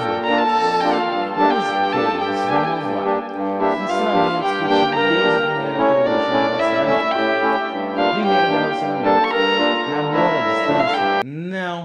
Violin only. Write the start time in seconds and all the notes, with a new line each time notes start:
Already playing: G5
0.24 A#5
0.38 A5
0.81 G5
0.94 F5
1.35 A5
1.50 G5
1.93 A5
2.21 G5
3.62 E5
3.90 F5
4.43 G5
4.68 G5
4.95 A#5
5.78 C#5
6.06 D5
6.59 E5
6.86 E5
7.11 G5
7.97 F5
8.23 G5
9.05 A5
9.24 C#6
9.30 A#5
10.13 E5
10.79 F5
10.93 G5